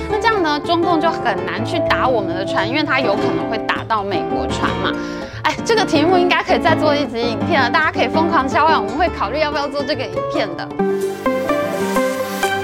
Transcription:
0.10 1.19 D3 medium
0.10 0.64 G4 medium
0.37 1.01 F4 medium
0.64 0.82 A4 medium
0.83 1.54 F3 medium
0.83 1.38 G4 medium
1.02 1.57 A3 soft
1.07 1.56 F4 medium
1.20 1.38 C#3 medium
1.38 1.56 A#2 medium
1.38 3.03 A4 medium
1.56 3.00 A2 medium
1.56 2.29 E3 soft
1.56 1.75 C#4 soft
1.56 2.48 E4 soft
1.76 2.47 C#4 soft
2.30 3.02 E3 soft
2.48 2.57 C#4 soft
2.58 2.85 E4 soft
2.86 3.01 E4 soft
3.03 3.20 C3 medium
3.03 3.11 E3 medium
3.03 3.11 C4 medium
3.03 3.12 D4 medium
3.03 3.12 G4 medium
3.12 3.15 E3 soft
3.12 3.16 C4 medium
3.12 3.16 D4 medium
3.12 3.17 G4 medium
3.17 3.20 E3 medium
3.17 3.21 C4 medium
3.17 3.21 D4 medium
3.17 3.21 G4 medium
3.21 3.39 C3 medium
3.21 3.39 E3 medium
3.21 3.39 C4 medium
3.21 3.39 D4 medium
3.21 3.38 G4 medium
3.39 3.75 C4 soft
3.39 3.75 D4 soft
3.39 3.75 G4 soft
3.76 muted nylon-string guitar stroke medium
4.12 4.30 E3 soft
4.12 4.30 C4 medium
4.12 4.30 D4 medium
4.12 4.29 G4 medium
4.30 4.48 C4 soft
4.30 4.48 D4 soft
4.30 4.48 G4 medium
4.49 4.65 A#2 medium
4.49 4.57 D3 medium
4.49 4.57 F3 medium
4.49 4.57 A#3 medium
4.49 4.57 D4 medium
4.49 4.58 A#4 medium
4.58 4.61 D3 medium
4.58 4.62 F3 medium
4.58 4.61 A#3 soft
4.58 4.62 D4 medium
4.58 4.62 A#4 medium
4.62 4.66 D3 medium
4.62 4.66 F3 medium
4.62 4.66 A#3 medium
4.62 4.67 D4 medium
4.62 4.67 A#4 medium
4.67 4.84 A#2 medium
4.67 4.85 D3 medium
4.67 4.85 F3 medium
4.67 4.85 A#3 medium
4.67 4.84 D4 medium
4.67 4.83 A#4 loud
4.85 5.21 F3 soft
4.85 5.21 A#3 soft
4.85 5.21 D4 soft
4.85 5.21 A#4 soft
5.21 muted nylon-string guitar stroke medium
5.58 5.75 F3 soft
5.58 5.76 A#3 medium
5.58 5.76 D4 medium
5.58 5.75 A#4 medium
5.76 5.94 F3 soft
5.76 5.95 A#3 soft
5.76 5.94 D4 medium
5.76 5.94 A#4 medium
5.94 6.12 A2 medium
5.94 6.12 C#3 medium
5.94 6.12 E3 medium
5.94 6.12 A3 medium
5.94 6.12 C#4 medium
5.94 6.11 A4 medium
6.12 6.30 E3 soft
6.12 6.30 A3 soft
6.12 6.31 C#4 medium
6.12 6.30 A4 medium
6.31 muted nylon-string guitar stroke medium
6.49 6.67 E3 soft
6.49 6.67 A3 soft
6.49 6.67 C#4 medium
6.49 6.67 A4 medium
6.68 6.85 A2 medium
6.68 6.85 C#3 medium
6.68 6.85 E3 medium
6.68 6.86 A3 medium
6.68 6.85 C#4 medium
6.68 6.85 A4 medium
6.86 7.03 E3 soft
6.86 7.04 A3 soft
6.86 7.03 C#4 soft
6.86 7.04 A4 medium
7.04 muted nylon-string guitar stroke medium
7.22 7.40 E3 soft
7.22 7.40 A3 soft
7.22 7.40 C#4 soft
7.22 7.40 A4 soft
7.40 7.58 G2 medium
7.40 7.58 D3 medium
7.40 7.58 G3 medium
7.40 7.59 A#3 medium
7.40 7.58 D4 medium
7.40 7.58 G4 medium
7.59 7.77 G3 soft
7.59 7.76 A#3 soft
7.59 7.77 D4 soft
7.59 7.77 G4 medium
7.77 muted nylon-string guitar stroke medium
7.95 8.13 G3 soft
7.95 8.13 A#3 soft
7.95 8.13 D4 soft
7.95 8.13 G4 soft
8.13 8.31 G2 medium
8.13 8.31 D3 medium
8.13 8.31 G3 medium
8.13 8.31 A#3 medium
8.13 8.31 D4 medium
8.13 8.30 G4 medium
8.31 8.50 G3 soft
8.31 8.50 A#3 soft
8.31 8.50 D4 soft
8.31 8.49 G4 medium
8.51 8.68 A4 medium
8.51 muted nylon-string guitar stroke medium
8.68 8.87 G3 soft
8.68 8.86 A#3 soft
8.68 8.88 D4 soft
8.68 8.86 G4 medium
8.87 10.32 D3 medium
8.87 9.24 F4 medium
9.07 9.52 A4 medium
9.25 10.32 F4 soft
9.43 10.90 D4 soft
9.52 9.62 A#4 medium
9.62 9.78 A4 medium
9.80 10.16 A4 medium
10.16 10.35 C#5 medium
10.34 11.78 D3 medium
10.34 11.08 D5 medium
10.71 11.78 A4 soft
10.90 11.79 F4 soft
11.44 11.62 E3 medium
11.62 11.80 F3 medium
11.80 12.00 G3 medium
11.80 12.00 A#4 medium

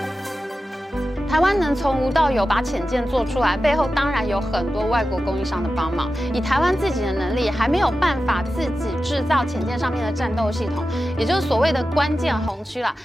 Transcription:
0.93 4.91 G1 medium
0.93 1.08 B3 medium
1.17 1.25 D4 medium
1.30 1.38 C4 medium
1.43 1.51 D4 medium
1.55 1.63 A3 medium
1.67 1.76 B3 medium
1.80 1.88 E4 medium
1.92 2.08 D4 medium
2.17 2.25 B3 medium
2.30 2.46 A3 medium
2.55 2.63 B3 medium
2.67 2.75 D4 medium
2.80 2.88 E4 medium
2.92 3.08 B3 medium
3.17 3.25 D4 medium
3.30 3.38 C4 medium
3.43 3.51 D4 medium
3.56 3.64 A3 medium
3.68 3.76 B3 medium
3.81 3.89 E4 medium
3.93 4.09 D4 medium
4.18 4.26 B3 medium
4.30 4.46 A3 medium
4.55 4.63 B3 medium
4.68 4.76 D4 medium
4.80 4.88 E4 medium
4.92 8.90 C2 medium
4.92 5.08 C4 medium
5.18 5.26 D4 medium
5.30 5.38 C4 medium
5.43 5.51 D4 medium
5.55 5.63 A3 medium
5.67 5.75 B3 medium
5.80 5.88 E4 medium
5.93 6.08 D4 medium
6.18 6.26 B3 medium
6.30 6.46 A3 medium
6.55 6.63 B3 medium
6.68 6.76 D4 medium
6.79 6.88 E4 medium
6.92 7.08 C4 medium
7.17 7.25 D4 medium
7.30 7.38 C4 medium
7.42 7.50 D4 medium
7.54 7.63 A3 medium
7.67 7.75 B3 medium
7.79 7.88 E4 medium
7.92 8.08 D4 medium
8.17 8.25 B3 medium
8.30 8.46 A3 medium
8.55 8.63 B3 medium
8.67 8.75 D4 medium
8.80 8.88 E4 medium
8.93 12.48 E2 medium
8.93 9.08 B3 medium
9.18 9.26 D4 medium
9.30 9.38 C4 medium
9.43 9.51 D4 medium
9.55 9.63 A3 medium
9.68 9.76 B3 medium
9.80 9.88 E4 medium
9.93 10.09 D4 medium
10.18 10.26 B3 medium
10.31 10.46 A3 medium
10.55 10.63 B3 medium
10.67 10.76 D4 medium
10.80 10.88 E4 medium
10.92 11.08 B3 medium
11.17 11.26 D4 medium
11.30 11.38 C4 medium
11.42 11.50 D4 medium
11.55 11.63 A3 medium
11.68 11.76 B3 medium
11.80 11.88 E4 medium
11.92 12.08 D4 medium
12.18 12.26 B3 medium
12.31 12.46 A3 medium

